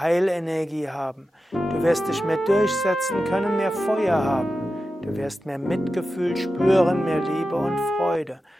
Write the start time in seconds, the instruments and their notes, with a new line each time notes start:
1.52 tuba G1, grand piano G3 A#3 D4 F4 A4, flugelhorn F4
1.86 flugelhorn G4
2.05 tuba A1
2.18 flugelhorn A4
2.48 tuba G1, flugelhorn C5
3.10 tuba F1, grand piano G3 A#3 D4 F4 A#4, flugelhorn A#4
3.45 flugelhorn A4
3.73 grand piano G3 A#3 D4 F4 A4, flugelhorn G4
3.96 flugelhorn D#4
4.05 tuba G#1, grand piano F#3 A#3 C4 F4 G#4
4.58 tuba A#1
5.01 tuba G#1
5.63 tuba F#1, grand piano F#3 A#3 C4 F4 A#4
6.26 grand piano F#3 A#3 C4 F4 A#4
6.59 tuba C#2, grand piano F3 G#3 C4 C#4 D#4, flugelhorn F4
6.91 flugelhorn G4
7.10 tuba D#2
7.54 tuba C#2, flugelhorn G#4